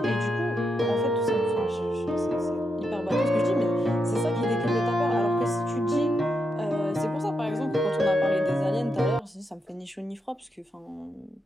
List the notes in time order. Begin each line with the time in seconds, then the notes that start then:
0.04 A#2 G#4
0.57 A#3
0.79 G#2 A#4
1.28 G2 A4
1.57 F2
2.07 D#4
2.31 F2
2.83 A4
3.09 A#2 F3 A#3 D4 C#5
3.60 A#3
3.85 A#2
4.15 A#4
4.36 A#3
4.43 G#4
4.63 A#2
4.67 F4
5.12 A#3
5.41 A#2
5.91 D4
6.19 D#3
6.71 D#4
6.95 D#3
7.47 G4
7.74 D#3 A#4
8.00 C#5
8.23 D#4
8.48 C#3
8.98 C3 A#4